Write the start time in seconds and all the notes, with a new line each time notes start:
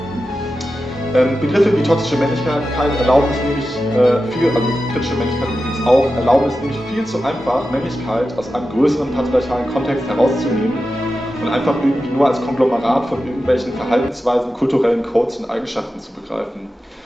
Already playing: F#1 F#2 C#4 A4 A5
0.00 F#4
0.28 E1 E2 C#4 G#4 G#5
0.58 F#5
0.86 G#1 G#2 B3 C#5 E5
1.17 E4 B4
1.46 A1 A2 A4 C#5
1.76 E5
2.04 B1 B2 C#4 A4 C#5 A5
2.48 F#5
2.60 C#2 C#3 C#4 B4 E5 G#5
2.90 F#5
3.05 D5
3.17 E4 A4 C#5 E5
3.48 A4
3.75 A1 A2 A3 A4 C#5
3.88 C#4 F#4 E5
4.04 A3 A4 F#5
4.18 C#4 F#4
4.31 B1 B2 F#4 G#4 A4 B5
4.46 D#4 B4
4.61 F#4 A4
4.75 D#4 B4
4.87 E1 E2 G#3 G#4 G#5
5.03 B3 B4
5.17 G#3 G#4 B5
5.32 B3 B4
5.45 D#2 A3 F#4 A4 D#6
5.61 B3 B4
5.75 A3 A4
5.89 B3 B4
6.02 E1 E2 B3 G#4 E5
6.32 F#4 G#5
6.49 B5
6.61 A1 A2 A3 E4 A4 C#6
6.72 D#6
6.79 C#6
6.88 D#6
6.98 C#6
7.22 B1 B2 G#3 E4 G#4 B5
7.82 F#3 D#4
8.43 E1 E2 G#3 E4 G#4 B4
8.75 F#4
9.02 C#2 C#3 B3 G#4 B4 E5
9.32 C#4 C#5
9.61 B1 B2 D#4 D#5
9.91 C#5
10.19 G#4 B4
10.48 B3 B4
10.77 A1 A2 E4 C#5 E5
11.33 A#1 A#2 D#4 F#4 D#5 E5
11.62 C#4 C#5
11.92 B1 B2 B3 F#4 B4 E5
12.55 B2 F#4 D#5
12.69 C#4 C#5
12.84 D#3 B3 B4
12.99 A3 A4
13.13 E1 E2 G#3 G#4 E5
13.43 E1 E2 G#4 E5
13.73 C#2 C#3 B3 G#4 B4 E5
14.02 C#2 C#3 C#4 G#4 C#5 E5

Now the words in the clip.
Ähm, Begriffe wie toxische Männlichkeit erlauben es nämlich äh, viel, also kritische Männlichkeit übrigens auch, erlauben es nämlich viel zu einfach, Männlichkeit aus einem größeren patriarchalen Kontext herauszunehmen und einfach irgendwie nur als Konglomerat von irgendwelchen Verhaltensweisen, kulturellen Codes und Eigenschaften zu begreifen.